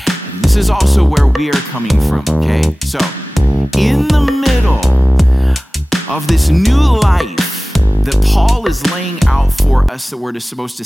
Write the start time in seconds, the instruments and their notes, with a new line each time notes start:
0.07 snare, closed hi-hat
0.44 analog synth bass A1, kick, closed hi-hat
0.80 analog synth bass C#2, closed hi-hat
1.17 analog synth bass B1, kick, closed hi-hat
1.35 cross-stick
1.53 snare, closed hi-hat
1.90 analog synth bass D2, kick, closed hi-hat
2.27 analog synth bass D#2, closed hi-hat
2.63 closed hi-hat
2.81 analog synth bass C#2, closed hi-hat
3.00 snare, closed hi-hat
3.37 analog synth bass C#2, kick, closed hi-hat
3.73 analog synth bass C#2, closed hi-hat
4.10 analog synth bass D#2, kick, closed hi-hat
4.28 cross-stick
4.46 analog synth bass A#1, snare, closed hi-hat
4.83 analog synth bass C2, closed hi-hat
5.19 kick, closed hi-hat
5.56 closed hi-hat
5.74 analog synth bass D2, closed hi-hat
5.92 snare, closed hi-hat
6.29 analog synth bass D2, kick, closed hi-hat
6.65 analog synth bass C2, closed hi-hat
7.02 analog synth bass D#2, kick, closed hi-hat
7.20 cross-stick
7.38 snare, closed hi-hat
7.75 analog synth bass G#1, kick, closed hi-hat
8.12 analog synth bass G#1, closed hi-hat
8.49 closed hi-hat
8.66 analog synth bass F#1, cross-stick
8.85 snare, closed hi-hat
9.22 analog synth bass F#1, kick, closed hi-hat
9.58 analog synth bass F#1, closed hi-hat